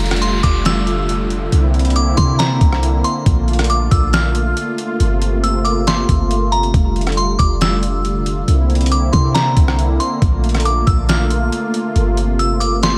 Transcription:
Already playing: 808-style bass F1, analog synth pad D3 G3 A3 F4, downlifter
0.00 closed hi-hat
0.06 closed hi-hat
0.11 cross-stick, closed hi-hat
0.16 closed hi-hat
0.22 synth bell C6, closed hi-hat
0.43 808-style bass F1, synth bell D6, kick, closed hi-hat
0.65 synth bell E6, snare, closed hi-hat
0.87 closed hi-hat
1.09 closed hi-hat
1.30 closed hi-hat
1.52 808-style bass C2, analog synth pad A#3 C4 E4, closed hi-hat
1.74 closed hi-hat
1.79 closed hi-hat
1.85 closed hi-hat
1.90 closed hi-hat
1.96 synth bell D6, closed hi-hat
2.17 808-style bass C3, synth bell C6, kick, closed hi-hat
2.39 synth bell A#5, snare, closed hi-hat
2.61 808-style bass C2, kick, closed hi-hat
2.72 cross-stick
2.83 closed hi-hat
3.04 synth bell C6, closed hi-hat
3.26 808-style bass A#1, analog synth pad A3 F4, kick, closed hi-hat
3.48 closed hi-hat
3.53 closed hi-hat
3.59 cross-stick, closed hi-hat
3.64 closed hi-hat
3.70 synth bell D6, closed hi-hat
3.91 808-style bass A#1, synth bell E6, kick, closed hi-hat
4.13 synth bell F6, snare, closed hi-hat
4.35 closed hi-hat
4.57 closed hi-hat
4.78 closed hi-hat
5.00 808-style bass G1, analog synth pad C3 A#3, closed hi-hat
5.22 closed hi-hat
5.44 synth bell E6, closed hi-hat
5.65 synth bell D6, closed hi-hat
5.87 synth bell C6, snare, closed hi-hat
6.09 808-style bass G1, kick, closed hi-hat
6.31 closed hi-hat
6.52 synth bell A#5, closed hi-hat
6.63 closed hi-hat
6.74 808-style bass F1, analog synth pad D3 G3, kick, closed hi-hat
6.96 closed hi-hat
7.01 closed hi-hat
7.07 cross-stick, closed hi-hat
7.12 closed hi-hat
7.17 synth bell C6, closed hi-hat
7.39 808-style bass F1, synth bell D6, kick, closed hi-hat
7.61 synth bell E6, snare, closed hi-hat
7.83 closed hi-hat
8.05 closed hi-hat
8.26 closed hi-hat
8.48 808-style bass C2, analog synth pad A#3 C4 E4, closed hi-hat
8.70 closed hi-hat
8.75 closed hi-hat
8.81 closed hi-hat
8.86 closed hi-hat
8.92 synth bell D6, closed hi-hat
9.13 808-style bass C3, synth bell C6, kick, closed hi-hat
9.35 synth bell A#5, snare, closed hi-hat
9.57 808-style bass C2, kick, closed hi-hat
9.68 cross-stick
9.79 closed hi-hat
10.00 synth bell C6, closed hi-hat
10.22 808-style bass A#1, analog synth pad A3 F4, kick, closed hi-hat
10.44 closed hi-hat
10.49 closed hi-hat
10.54 cross-stick, closed hi-hat
10.60 closed hi-hat
10.65 synth bell D6, closed hi-hat
10.87 808-style bass A#1, synth bell E6, kick, closed hi-hat
11.09 synth bell F6, snare, closed hi-hat
11.30 closed hi-hat
11.52 closed hi-hat
11.74 closed hi-hat
11.96 808-style bass G1, analog synth pad C3, closed hi-hat
12.17 closed hi-hat
12.39 synth bell E6, closed hi-hat
12.60 synth bell D6, closed hi-hat
12.83 synth bell C6, snare, closed hi-hat

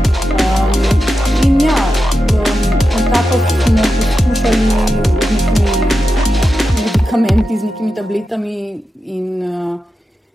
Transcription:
Already playing: wobble bass F1, ambient pad F4 C5 F5 C6
0.04 kick, closed hi-hat
0.13 snare
0.22 closed hi-hat
0.31 cross-stick
0.39 wobble bass G#1, snare, closed hi-hat
0.56 closed hi-hat
0.73 closed hi-hat, open hi-hat
0.82 snare
0.91 wobble bass G#1, kick, closed hi-hat
1.00 snare
1.08 snare, closed hi-hat
1.25 cross-stick, snare, closed hi-hat
1.34 snare
1.42 wobble bass F1, ambient pad G#5, kick, closed hi-hat
1.60 closed hi-hat
1.68 cross-stick, snare
1.77 snare, closed hi-hat
1.94 snare, closed hi-hat
2.03 wobble bass E1
2.11 closed hi-hat
2.28 wobble bass F1, kick, closed hi-hat
2.46 snare, closed hi-hat
2.63 wobble bass F1, closed hi-hat
2.72 cross-stick
2.80 kick, closed hi-hat
2.89 snare
2.98 closed hi-hat
3.06 cross-stick
3.15 wobble bass F2, snare, closed hi-hat
3.32 closed hi-hat
3.50 closed hi-hat, open hi-hat
3.59 snare
3.67 wobble bass F1, kick, closed hi-hat
3.76 snare
3.84 snare, closed hi-hat
4.01 wobble bass F1, cross-stick, snare, closed hi-hat
4.10 snare
4.18 wobble bass F1, ambient pad A#5, kick, closed hi-hat
4.35 closed hi-hat
4.44 cross-stick, snare
4.53 snare, closed hi-hat
4.70 closed hi-hat
4.78 closed hi-hat
4.87 closed hi-hat
5.04 wobble bass F1, kick, closed hi-hat
5.22 snare, closed hi-hat
5.39 wobble bass F1, closed hi-hat
5.48 cross-stick
5.55 kick, closed hi-hat
5.65 snare
5.73 closed hi-hat
5.82 cross-stick
5.91 wobble bass F1, snare, closed hi-hat
6.08 closed hi-hat
6.17 snare
6.25 wobble bass G#1, closed hi-hat, open hi-hat
6.33 snare
6.42 kick, snare, closed hi-hat
6.52 snare
6.60 snare, closed hi-hat
6.69 kick
6.77 cross-stick, snare, closed hi-hat
6.85 snare
6.94 wobble bass F1, kick
7.29 wobble bass F1, kick

